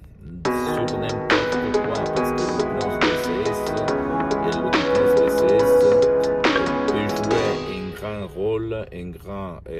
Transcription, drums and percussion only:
0.45 closed hi-hat medium
0.88 closed hi-hat medium
1.09 closed hi-hat medium
1.31 cross-stick medium
1.31 snare loud
1.31 clap medium
1.31 closed hi-hat medium
1.52 closed hi-hat medium
1.74 closed hi-hat medium
1.95 closed hi-hat medium
2.06 closed hi-hat soft
2.17 closed hi-hat medium
2.38 open hi-hat medium
2.60 closed hi-hat medium
2.81 closed hi-hat medium
3.02 cross-stick medium
3.02 snare loud
3.02 clap medium
3.02 closed hi-hat medium
3.24 closed hi-hat medium
3.45 closed hi-hat medium
3.67 closed hi-hat medium
3.77 closed hi-hat soft
3.88 closed hi-hat medium
4.31 closed hi-hat medium
4.52 closed hi-hat medium
4.73 cross-stick medium
4.73 snare loud
4.73 clap medium
4.73 closed hi-hat medium
4.95 closed hi-hat medium
5.17 closed hi-hat medium
5.38 closed hi-hat medium
5.49 closed hi-hat soft
5.59 closed hi-hat medium
5.81 open hi-hat medium
6.02 closed hi-hat medium
6.24 closed hi-hat medium
6.45 snare loud
6.45 clap medium
6.45 closed hi-hat medium
6.56 cross-stick loud
6.66 closed hi-hat medium
6.88 closed hi-hat medium
7.09 closed hi-hat medium
7.16 closed hi-hat medium
7.24 closed hi-hat medium
7.31 closed hi-hat medium
7.31 crash medium
7.38 closed hi-hat soft
7.45 closed hi-hat soft

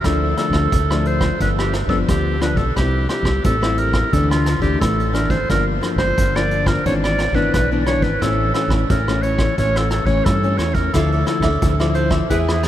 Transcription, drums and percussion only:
0.04 kick medium
0.04 cross-stick medium
0.04 closed hi-hat medium
0.37 cross-stick medium
0.37 closed hi-hat soft
0.53 kick medium
0.53 cross-stick medium
0.53 closed hi-hat soft
0.72 kick medium
0.72 closed hi-hat medium
0.90 cross-stick medium
1.05 closed hi-hat soft
1.21 kick medium
1.21 cross-stick medium
1.21 closed hi-hat soft
1.40 kick medium
1.40 closed hi-hat medium
1.59 cross-stick medium
1.59 closed hi-hat soft
1.73 cross-stick medium
1.73 closed hi-hat soft
1.89 kick medium
2.09 kick medium
2.09 cross-stick medium
2.09 closed hi-hat medium
2.41 cross-stick medium
2.41 closed hi-hat soft
2.57 kick medium
2.57 closed hi-hat soft
2.76 kick medium
2.76 cross-stick medium
2.76 closed hi-hat medium
3.09 cross-stick medium
3.09 closed hi-hat soft
3.25 kick medium
3.25 cross-stick medium
3.44 kick medium
3.44 closed hi-hat medium
3.63 cross-stick medium
3.78 closed hi-hat soft
3.93 kick medium
3.93 cross-stick medium
3.93 closed hi-hat soft
4.13 kick medium
4.13 closed hi-hat medium
4.31 cross-stick medium
4.31 closed hi-hat soft
4.46 cross-stick medium
4.46 closed hi-hat soft
4.62 kick medium
4.62 closed hi-hat soft
4.81 kick medium
4.81 cross-stick medium
4.81 closed hi-hat medium
5.00 closed hi-hat soft
5.14 cross-stick medium
5.14 closed hi-hat soft
5.30 kick medium
5.30 closed hi-hat soft
5.50 kick medium
5.50 cross-stick medium
5.50 closed hi-hat medium
5.83 cross-stick medium
5.83 closed hi-hat soft
5.98 kick medium
5.98 cross-stick medium
5.98 closed hi-hat soft
6.18 kick medium
6.18 closed hi-hat medium
6.36 cross-stick medium
6.51 closed hi-hat soft
6.66 kick medium
6.66 cross-stick medium
6.66 closed hi-hat soft
6.86 kick medium
6.86 closed hi-hat medium
7.04 cross-stick medium
7.04 closed hi-hat soft
7.19 cross-stick medium
7.19 closed hi-hat soft
7.34 kick medium
7.54 kick medium
7.54 cross-stick medium
7.54 closed hi-hat medium
7.86 cross-stick medium
7.86 closed hi-hat soft
8.02 kick medium
8.02 closed hi-hat soft
8.22 kick medium
8.22 cross-stick medium
8.22 closed hi-hat medium
8.54 cross-stick medium
8.54 closed hi-hat soft
8.70 kick medium
8.70 cross-stick medium
8.90 kick medium
8.90 closed hi-hat medium
9.08 cross-stick medium
9.23 closed hi-hat soft
9.38 kick medium
9.38 cross-stick medium
9.38 closed hi-hat soft
9.58 kick medium
9.58 closed hi-hat medium
9.76 cross-stick medium
9.76 closed hi-hat soft
9.90 cross-stick medium
9.90 closed hi-hat soft
10.06 kick medium
10.06 closed hi-hat soft
10.26 kick medium
10.26 cross-stick medium
10.26 closed hi-hat medium
10.44 closed hi-hat soft
10.59 cross-stick medium
10.59 closed hi-hat soft
10.74 kick medium
10.74 closed hi-hat soft
10.94 kick medium
10.94 cross-stick medium
10.94 closed hi-hat medium
11.27 cross-stick medium
11.27 closed hi-hat soft
11.42 kick medium
11.42 cross-stick medium
11.42 closed hi-hat soft
11.62 kick medium
11.62 closed hi-hat medium
11.80 cross-stick medium
11.95 closed hi-hat soft
12.11 kick medium
12.11 cross-stick medium
12.11 closed hi-hat soft
12.30 kick medium
12.30 closed hi-hat medium
12.48 cross-stick medium
12.48 closed hi-hat soft
12.63 cross-stick medium
12.63 closed hi-hat soft

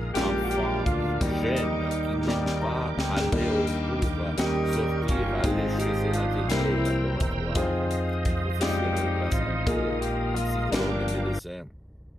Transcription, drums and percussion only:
0.15 snare medium
0.15 closed hi-hat medium
0.51 closed hi-hat soft
0.86 kick medium
0.86 closed hi-hat soft
1.21 kick medium
1.21 closed hi-hat medium
1.56 closed hi-hat soft
1.91 closed hi-hat soft
2.29 snare soft
2.46 snare soft
2.99 snare medium
3.17 snare medium
3.32 kick medium
3.32 crash medium
3.67 closed hi-hat soft
4.02 kick medium
4.02 closed hi-hat soft
4.38 snare medium
4.38 closed hi-hat medium
4.73 closed hi-hat soft
5.08 kick medium
5.08 closed hi-hat soft
5.44 kick loud
5.44 closed hi-hat medium
5.80 closed hi-hat soft
6.14 closed hi-hat soft
6.50 snare medium
6.50 closed hi-hat medium
6.85 closed hi-hat soft
7.20 kick medium
7.20 closed hi-hat medium
7.55 kick medium
7.55 closed hi-hat medium
7.91 closed hi-hat soft
8.25 kick medium
8.25 closed hi-hat soft
8.61 snare medium
8.61 closed hi-hat medium
8.97 closed hi-hat soft
9.32 kick medium
9.32 closed hi-hat medium
9.67 kick loud
9.67 closed hi-hat medium
10.02 closed hi-hat soft
10.36 closed hi-hat soft
10.72 snare medium
10.72 closed hi-hat medium
11.08 closed hi-hat soft

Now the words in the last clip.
enfants, jeunes, qui n'aiment pas aller autour, sortir, aller chez un atelier, un laboratoire, un professionnel de la santé, un psychologue, un médecin,